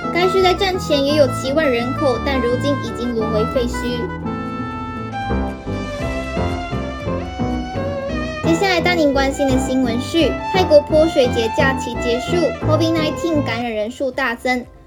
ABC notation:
X:1
M:3/4
L:1/16
Q:1/4=172
K:Am
V:1 name="Violin"
z12 | z12 | z12 | z12 |
z8 z2 g2- | g2 z2 d4 e4 | f4 d4 c2 ^f2- | ^f4 ^c4 ^d4 |
e2 B8 g2- | g2 z2 d4 e2 a2- | a2 z2 f4 g2 a2- | a2 z2 e2 f2 e3 d |
c8- c2 f2 |]
V:2 name="Bandoneon"
e2 e4 d2 ^G2 B2 | c2 e2 f2 e4 d2- | d2 c6 A2 c2 | d2 e2 c2 B4 B2 |
A8- A2 z2 | z12 | z12 | z12 |
z12 | z12 | z12 | z12 |
z12 |]
V:3 name="Grand piano" clef=bass
[E,,E,A,B,A]4 [B,,,B,,E,A,B,A]4 [E,,E,^G,B,^G]4 | [A,,,A,,E,A,CA]4 [E,,,E,,E,A,CA]4 [A,,,A,,E,A,CA]4 | [D,,D,^F,A,DA]4 [A,,,A,,F,A,DA]4 [D,,D,F,A,DA]4 | [E,,E,B,D^G]4 [B,,,B,,E,B,DG]4 [E,,E,B,DG]4 |
[A,,,A,,E,B,CA]4 [E,,,E,,E,B,CA]4 [A,,,A,,E,B,CA]4 | [C,,C,E,G,CG]2 z2 [G,,,G,,E,G,CG]2 z2 [C,,C,E,G,CG]2 z2 | [F,,F,A,CG]2 z2 [C,,C,F,A,CG]2 z2 [F,,F,A,CG]2 z2 | [B,,,B,,^D,A,B,^F]2 z2 [^F,,,^F,,D,A,B,F]2 z2 [B,,,B,,D,A,B,F]2 z2 |
[E,,E,A,B,A]2 z2 [E,,E,^G,B,^G]2 z2 [B,,,B,,E,G,B,G]2 z2 | [C,,C,E,CDG]2 z2 [G,,,G,,E,CDG]2 z2 [C,,C,E,CDG]2 z2 | [F,,F,A,CG]2 z2 [C,,C,F,A,CG]2 z2 [F,,F,A,CG]2 z2 | [E,,E,B,DA]2 z2 [B,,,B,,E,B,DA]2 z2 [E,,E,B,D^G]2 z2 |
[A,,,A,,E,A,CA]2 z2 [E,,,E,,E,A,CA]2 z2 [A,,,A,,E,A,CA]2 z2 |]
V:4 name="Double bass" clef=bass
E,,4 B,,,4 E,,4 | A,,,4 E,,,4 A,,,4 | D,,4 A,,,4 D,,4 | E,,4 B,,,4 E,,4 |
z12 | C,,2 z2 G,,,2 z2 C,,2 z2 | F,,2 z2 C,,2 z2 F,,2 z2 | B,,,2 z2 ^F,,,2 z2 B,,,2 z2 |
E,,2 z2 E,,2 z2 B,,,2 z2 | C,,2 z2 G,,,2 z2 C,,2 z2 | F,,2 z2 C,,2 z2 F,,2 z2 | E,,2 z2 B,,,2 z2 E,,2 z2 |
A,,,2 z2 E,,,2 z2 A,,,2 z2 |]